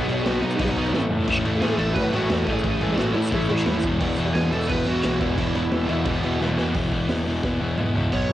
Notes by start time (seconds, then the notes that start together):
Already playing: G#4
0.08 B1 B2 F#3 B3 D#4, crash
0.23 B1 B2 F#3 F#4, snare, crash
0.27 B3 D#4
0.40 B2 F#3 B3 D#4, crash
0.57 B1 B2 F#3 B3 D#4, kick, crash
0.76 B1 B2 F#3 B3 D#4, crash
0.93 A1 A2 E3 A3 E4, snare
1.10 A2 E3 A3 E4, floor tom
1.26 A1 A2 E3 A3 C#4 E4, kick, crash
1.44 A1 A2 E3 A3 C#4 E4, crash
1.61 A2 E3 A3 C#4 E4 G#4, snare, crash
1.78 A1 A2 E3 A3 C#4 E4 A4, crash
1.95 A1 A2 E3 A3 C#4 E4 B4, kick, crash
2.11 A1 A2 E3 A3 C#4 E4 F#4, crash
2.30 E2 A2 E3 A3 C#4 E4, snare, crash
2.44 A1 A2 E3 A3 C#4 E4 G#4, kick, crash
2.64 A1 A2 E3 A3 C#4 E4, kick, crash
2.81 A1 A2 E3 A3 C#4 E4, crash
2.95 A1 A2 E3 F#4, snare, crash
3.00 A3 C#4 E4
3.13 A2 E3 A3 C#4 E4, crash
3.31 A1 A2 E3 A3 C#4 E4, kick, crash
3.49 A1 A2 E3 A3 C#4 E4, crash
3.66 D#2 A2 E3 A3 C#4 E4, snare, crash
3.83 E1 E2 B2 E3 G#3 B3 E4, kick, crash
4.00 E1 E2 B2 E3 G#3 B3 E4, kick, crash
4.18 E1 E2 B2 E3 G#3 B3 E4, crash
4.34 E2 B2 E3 G#3 B3 E4 G#4, snare, crash
4.51 E1 E2 B2 E3 G#3 B3 E4 A4, crash
4.69 E1 E2 B2 E3 G#3 B3 E4 B4, kick, crash
4.86 E1 E2 B2 E3 G#3 B3 E4 F#4, crash
5.03 B1 E2 B2 E3 G#3 B3 E4, snare, crash
5.20 E1 E2 B2 E3 G#3 B3 E4, kick, crash
5.37 E1 E2 B2 E3 G#3 B3 E4, kick, crash
5.55 E1 E2 B2 E3 G#3 B3 E4, crash
5.71 E1 E2 B2 E3 G#3 B3 E4, snare, crash
5.88 E2 B2 E3 G#3 B3 E4, crash
6.05 E1 E2 B2 E3 G#3 B3 E4, kick, crash
6.22 E1 E2 B2 E3 G#3 B3 E4, crash
6.40 E1 E2 B2 E3 G#3 B3 E4, snare
6.57 E2 B2 E3 G#3 B3 E4, snare
6.73 E1 E2 B2 E3 G#3 B3 E4, kick, open hi-hat
6.91 E2 B2 E3 G#3 B3 E4, kick
7.07 E1 E2 B2 E3 G#3 B3 E4, snare, open hi-hat
7.25 E2 B2 E3 G#3 B3 E4
7.43 E1 E2 B2 E3 G#3 B3 E4, kick, snare
7.60 E1 E2 B2 E3 G#3 B3 E4
7.77 E1 E2 B2 E3 G#3 B3 E4, mid tom
7.95 C#2 E2 B2 E3 G#3 B3 E4, floor tom
8.11 B1 B2 F#3 B3 C#5, kick, crash
8.29 B2 F#3